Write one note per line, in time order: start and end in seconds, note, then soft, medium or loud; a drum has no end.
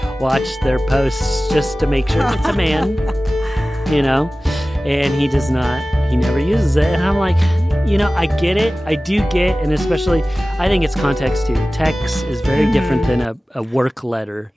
0.00 0.58 G1 loud
0.00 0.63 D4 soft
0.00 0.61 F#4 soft
0.00 0.29 B4 medium
0.00 0.60 B4 soft
0.00 kick loud
0.00 shaker medium
0.20 shaker soft
0.31 0.88 A4 medium
0.31 snare medium
0.31 clap medium
0.31 shaker medium
0.49 shaker soft
0.61 1.17 G1 medium
0.61 1.21 D4 soft
0.61 1.20 F#4 soft
0.61 1.19 B4 soft
0.61 kick medium
0.61 shaker medium
0.78 shaker medium
0.91 1.47 A4 medium
0.91 kick medium
0.91 clap medium
0.91 shaker medium
1.08 snare soft
1.08 shaker soft
1.20 1.76 F#1 medium
1.20 1.49 D4 soft
1.20 1.50 F#4 soft
1.20 1.50 B4 soft
1.20 kick medium
1.38 shaker medium
1.49 1.80 D4 medium
1.49 1.79 F#4 medium
1.49 1.79 G4 medium
1.49 2.06 G4 medium
1.49 1.78 B4 medium
1.49 snare loud
1.49 clap medium
1.49 shaker medium
1.68 shaker medium
1.79 2.07 G1 medium
1.79 2.08 D4 soft
1.79 2.09 F#4 soft
1.79 2.09 B4 soft
1.79 shaker soft
1.96 shaker soft
2.08 2.52 A1 loud
2.08 2.39 D4 medium
2.08 2.38 E4 medium
2.08 2.38 G4 medium
2.08 2.37 A4 medium
2.08 3.27 A4 medium
2.08 kick loud
2.08 shaker medium
2.26 shaker soft
2.38 2.99 D4 soft
2.38 2.98 E4 soft
2.38 2.97 A4 soft
2.38 kick medium
2.56 2.95 B1 loud
2.56 shaker soft
2.67 snare medium
2.67 clap medium
2.67 shaker medium
2.85 shaker medium
2.97 3.53 G1 medium
2.97 3.58 D4 soft
2.97 3.57 E4 medium
2.97 3.57 A4 medium
2.97 kick medium
3.14 shaker medium
3.26 3.83 A4 medium
3.26 kick medium
3.26 clap medium
3.26 shaker medium
3.44 snare soft
3.44 shaker soft
3.57 4.41 A1 medium
3.57 3.85 D4 soft
3.57 3.86 E4 soft
3.57 3.86 A4 medium
3.57 kick medium
3.57 shaker soft
3.74 shaker medium
3.86 4.16 D4 medium
3.86 4.15 E4 medium
3.86 4.16 G4 soft
3.86 4.14 A4 medium
3.86 snare loud
3.86 clap medium
3.86 shaker medium
4.04 shaker medium
4.15 4.44 D4 soft
4.15 4.45 E4 soft
4.15 4.44 A4 medium
4.15 shaker soft
4.32 shaker soft
4.45 5.30 D2 medium
4.45 4.75 D4 medium
4.45 4.74 E4 medium
4.45 4.75 A4 medium
4.45 5.04 B4 medium
4.45 4.73 D5 medium
4.45 kick loud
4.45 shaker medium
4.62 shaker soft
4.74 5.36 D4 soft
4.74 5.34 E4 soft
4.74 5.34 D5 soft
4.74 kick medium
4.92 shaker soft
5.04 5.63 A4 medium
5.04 snare loud
5.04 clap medium
5.04 shaker medium
5.21 shaker soft
5.34 5.89 D2 loud
5.34 5.95 D4 soft
5.34 5.93 E4 soft
5.34 5.93 D5 medium
5.34 kick medium
5.34 shaker soft
5.50 shaker medium
5.63 6.24 A4 medium
5.63 kick medium
5.63 clap medium
5.63 shaker medium
5.80 snare soft
5.80 shaker soft
5.93 6.48 C#2 medium
5.93 6.22 D4 soft
5.93 6.22 E4 soft
5.93 6.23 D5 soft
5.93 kick medium
6.10 shaker soft
6.22 6.52 D4 medium
6.22 6.52 E4 medium
6.22 6.52 A4 medium
6.22 6.83 B4 medium
6.22 6.51 D5 medium
6.22 snare loud
6.22 clap medium
6.22 shaker medium
6.40 shaker medium
6.52 6.80 C#2 loud
6.52 6.81 D4 soft
6.52 6.81 E4 soft
6.52 6.81 D5 medium
6.52 shaker medium
6.68 shaker soft
6.81 7.24 D2 loud
6.81 7.11 D4 medium
6.81 7.11 E4 medium
6.81 7.11 A4 medium
6.81 8.02 A4 medium
6.81 7.10 D5 medium
6.81 kick loud
6.81 shaker medium
6.99 shaker soft
7.11 7.72 D4 soft
7.11 7.71 E4 soft
7.11 7.70 D5 soft
7.11 kick loud
7.28 7.67 E2 medium
7.28 shaker soft
7.40 snare loud
7.40 clap medium
7.40 shaker medium
7.58 shaker medium
7.70 8.26 C#2 medium
7.70 8.31 D4 soft
7.70 8.29 E4 soft
7.70 8.29 D5 medium
7.70 kick medium
7.70 shaker soft
7.87 shaker medium
8.00 8.56 G4 medium
8.00 kick medium
8.00 clap medium
8.00 shaker medium
8.17 shaker soft
8.30 9.15 D2 medium
8.30 8.59 D4 soft
8.30 8.59 E4 soft
8.30 8.59 D5 medium
8.30 shaker medium
8.47 shaker medium
8.59 8.89 D4 medium
8.59 8.88 E4 medium
8.59 8.89 A4 medium
8.59 8.87 D5 medium
8.59 snare loud
8.59 clap medium
8.59 shaker medium
8.77 shaker medium
8.88 9.17 D4 soft
8.88 9.18 E4 medium
8.88 9.18 D5 medium
8.88 shaker soft
9.05 shaker soft
9.17 10.03 G1 loud
9.17 9.48 D4 medium
9.17 9.47 F#4 medium
9.17 9.47 G4 medium
9.17 9.46 B4 medium
9.17 kick loud
9.17 shaker medium
9.35 shaker soft
9.47 10.09 D4 soft
9.47 10.07 F#4 soft
9.47 10.06 B4 medium
9.47 kick medium
9.47 shaker medium
9.65 shaker soft
9.78 10.09 F#4 medium
9.78 snare loud
9.78 clap medium
9.78 shaker medium
9.94 shaker medium
10.07 10.63 G1 medium
10.07 10.68 D4 soft
10.07 10.66 F#4 soft
10.07 10.37 G4 medium
10.07 10.65 B4 soft
10.07 kick medium
10.07 shaker medium
10.24 shaker medium
10.37 10.93 G4 medium
10.37 kick medium
10.37 clap medium
10.37 shaker medium
10.53 snare soft
10.53 shaker soft
10.66 11.22 F#1 medium
10.66 10.95 D4 soft
10.66 10.96 F#4 soft
10.66 10.96 B4 medium
10.66 kick medium
10.83 shaker medium
10.96 11.25 D4 medium
10.96 11.24 F#4 medium
10.96 11.25 G4 medium
10.96 11.23 B4 medium
10.96 snare loud
10.96 clap medium
10.96 shaker medium
11.13 shaker medium
11.25 11.53 G1 medium
11.25 11.54 D4 soft
11.25 11.55 F#4 soft
11.25 11.56 A4 medium
11.25 11.55 B4 soft
11.41 shaker soft
11.54 11.98 A1 loud
11.54 11.85 D4 medium
11.54 11.84 E4 medium
11.54 11.84 G4 medium
11.54 11.64 G4 medium
11.54 11.83 A4 medium
11.54 kick loud
11.54 shaker medium
11.72 shaker soft
11.84 12.45 D4 soft
11.84 12.44 E4 soft
11.84 12.43 A4 soft
11.84 12.45 B4 loud
11.84 kick loud
11.84 shaker medium
12.01 12.40 B1 medium
12.01 shaker soft
12.14 snare medium
12.14 clap medium
12.14 shaker medium
12.31 shaker soft
12.43 12.99 A1 medium
12.43 13.05 D4 soft
12.43 13.04 E4 soft
12.43 13.03 A4 soft
12.43 13.03 A4 medium
12.43 kick medium
12.43 shaker soft
12.61 shaker soft
12.73 kick medium
12.73 clap medium
12.73 shaker medium
12.90 snare soft
12.90 shaker soft
13.03 13.25 A1 medium
13.03 13.25 D4 soft
13.03 13.25 E4 soft
13.03 13.25 G4 medium
13.03 13.25 A4 soft
13.03 kick medium
13.20 shaker medium